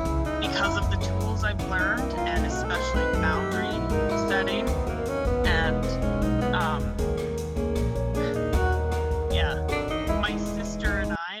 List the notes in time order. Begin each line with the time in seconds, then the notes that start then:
Already playing: E3 B3 C#4 E4 E5
0.04 C#2 C#3, kick, closed hi-hat
0.25 C#2 D#4, closed hi-hat
0.43 E3 B3 C#4 F#5, cross-stick, closed hi-hat
0.58 A#5
0.63 F#1 E4, closed hi-hat
0.72 B5
0.82 F#1 F#2, kick, closed hi-hat
1.01 E3 B3 C#4, cross-stick, closed hi-hat
1.20 closed hi-hat
1.40 kick, closed hi-hat
1.58 C#2 C#3 E3 B3 C#4, kick, cross-stick, closed hi-hat
1.78 C#2 D#4, closed hi-hat
1.97 C2 E3 A#3 D4 E4 G5, closed hi-hat
2.13 A#5
2.17 C2 F4, closed hi-hat
2.36 B1 B2 A3 C4 D#4, kick, cross-stick, closed hi-hat
2.51 F#4
2.55 closed hi-hat
2.64 A4
2.74 C5, cross-stick, closed hi-hat
2.94 A3 C4 D#4 B4, kick, closed hi-hat
3.13 F#2 F#3 A4, kick, closed hi-hat
3.33 F#2 G4, closed hi-hat
3.51 A3 C4 D#4 F#4, cross-stick, closed hi-hat
3.70 B1 E4, closed hi-hat
3.89 G#1 G#3 B3 D#4 F#4 A#4, kick, closed hi-hat
4.09 E4, cross-stick, closed hi-hat
4.28 B3 C#4 F#4 A#4, closed hi-hat
4.48 C4, closed hi-hat
4.67 D#2 D#3 B3, kick, cross-stick, closed hi-hat
4.86 D#2 A#3 B3 F#4 A#4, closed hi-hat
5.05 C#4, closed hi-hat
5.25 G#1 B3, kick, closed hi-hat
5.44 E1 E3 G#3 A#3 B3 D#4, kick, cross-stick, closed hi-hat
5.63 B3 D#5, closed hi-hat
5.83 C4, cross-stick, closed hi-hat
6.01 G#3 B3 C#4 D#4, kick, closed hi-hat
6.21 B1 B2 D#4, kick, closed hi-hat
6.41 B1 B3, closed hi-hat
6.59 G#3 B3 D#4, cross-stick, closed hi-hat
6.80 E1, closed hi-hat
6.98 D#2 D#3 A#3 C#4 G#4 A#4, kick, closed hi-hat
7.17 cross-stick, closed hi-hat
7.37 closed hi-hat
7.56 A#3 C#4 G#4, kick, closed hi-hat
7.75 A#1 A#2, kick, cross-stick, closed hi-hat
7.95 A#1 C#5, closed hi-hat
8.14 A#3 C#4 D4 G#4, closed hi-hat
8.33 D#2 D#4, closed hi-hat
8.52 D#2 D#3 B3 F#4 A#4, kick, cross-stick, closed hi-hat
8.72 closed hi-hat
8.91 B3 F#4 A#4, cross-stick, closed hi-hat
9.11 kick, closed hi-hat
9.30 D#2 D#3 C#5, kick, closed hi-hat
9.44 F#5
9.50 D#2, closed hi-hat
9.68 G#1 C4 D4 F#4 A4, cross-stick, closed hi-hat
9.88 G#1 D#4, closed hi-hat
10.07 E1 E3 G#3 B3 D#4 E4 D#5, kick, closed hi-hat
10.26 G#3 B3 D#4, cross-stick, closed hi-hat
10.46 closed hi-hat
10.65 closed hi-hat
10.84 G#1 E3 G#3 B3 D#4, kick, cross-stick, closed hi-hat
11.04 G#1, closed hi-hat